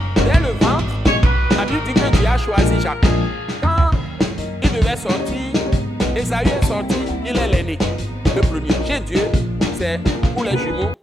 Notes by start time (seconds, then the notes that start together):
Already playing: F#1 A#3 C#4 D#4 A#4
0.16 G1 A#3 C#4 D#4 F#4 C#5, snare, ride bell
0.34 G#1 G#2, kick, ride bell
0.61 A#1 G#3 B3 D#4 F#4 G#4, snare, ride bell
0.79 G#1, ride bell
1.05 A#1 G#3 B3 D#4 F#4 G#4 C#5, kick, snare, ride bell
1.23 B1 D#4 F#4 B4, kick, ride bell
1.50 C#2 G#3 B3 D#4 F#4 G#4, snare, ride bell
1.68 G#1 D#4 F#4 A#4, ride bell
1.95 A1 G#3 B3 D#4 F#4 A#4, snare, ride bell
2.13 A#1 D4 F4 G#4, kick, snare, crash
2.57 A#1 G#3 A#3 D4 F4 G#4 A#4, kick, snare
3.03 A#1 G#3 A#3 D4 F4 G#4, kick, snare, crash
3.48 snare
3.63 mid tom
3.78 floor tom
3.92 D#2 D#3 F#3 A#3 C#4 D#4, kick, crash
4.19 G#2 G#4 C#5, snare, closed hi-hat
4.37 F#2 A#4 D#5, closed hi-hat
4.64 F2 C#5 F#5, kick, snare, closed hi-hat
4.82 D#2 D#3 G3 C#4, kick, closed hi-hat
5.08 C#4 D#4 G4 A#4, snare, closed hi-hat
5.18 C#4 D#4 G4 C#5
5.26 C#2, closed hi-hat
5.54 C#4 D#4 G4 A#4, snare, closed hi-hat
5.64 C#4 D#4 G4 C#5
5.72 G#1 G#2 F#3 G#3 B3, kick, closed hi-hat
6.00 B1 D#4 F#4 G#4 B4, snare, closed hi-hat
6.19 A#1, closed hi-hat
6.45 G#1 D#4 F#4 G#4 B4 A#5, kick, snare, closed hi-hat
6.54 D#4 F#4 G#4 C#5
6.62 C2 C3 G3 A#3 C4 E4 A5, kick, closed hi-hat
6.77 G5
6.89 E4 G4 A#4 C5, snare, closed hi-hat
6.99 E4 G4 A#4 D5
7.06 D2 F#5, closed hi-hat
7.22 E5
7.35 C2 E4 G4 A#4 C5, snare, closed hi-hat
7.44 E4 G4 A#4 D5
7.53 F1 F3 G#3 B3 D#4, kick, closed hi-hat
7.80 F#1 D#4 F4 G#4 B4, snare, closed hi-hat
7.98 G#1, closed hi-hat
8.25 A#1 D#4 F4 G#4 C#5, kick, snare, closed hi-hat
8.35 D#4 F4 G#4 C#5
8.43 B1, kick, closed hi-hat
8.69 D#4 F4 G#4 C#5, snare, closed hi-hat
8.79 D#4 F4 G#4 A#4
8.87 G#1, closed hi-hat
9.15 A1 D#4 F4 G#4 A#4, snare, closed hi-hat
9.24 D#4 F4 G#4 A#4
9.33 A#1 A#2 F3 A#3 D4, kick, closed hi-hat
9.59 D4 F4 G#4 A#4, snare, closed hi-hat
9.79 F2, closed hi-hat
10.04 D#2 D4 F4 G#4 A#4 D5, kick, snare, closed hi-hat
10.14 D4 F4 G#4 A#4
10.22 D2 F5, kick, snare
10.37 snare
10.49 D4 F4 G#4 A#4 F#5, high tom
10.54 B4
10.59 D4 F4 G#4 A#4
10.67 C#2 G#4 D5 G#5
10.82 mid tom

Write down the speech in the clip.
Dès le ventre, la Bible dit que Dieu a choisi Jacob. Quand il devait sortir, Ésaü est sorti, il est l'aîné, le premier. Chez Dieu, c'est pour les jumeaux,